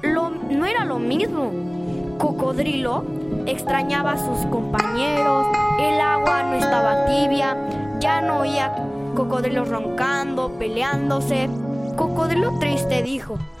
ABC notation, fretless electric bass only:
X:1
M:6/8
L:1/8
Q:3/8=55
K:Db
V:1 name="Fretless electric bass" clef=bass
z6 | z6 | D,,3 A,,,3 | D,,3 A,,,3 |
D,,3 F,,,3 | D,,3 F,,,3 |]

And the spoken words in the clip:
no era lo mismo. Cocodrilo extrañaba a sus compañeros, el agua no estaba tibia, ya no oía cocodrilos roncando, peleándose. Cocodrilo triste dijo,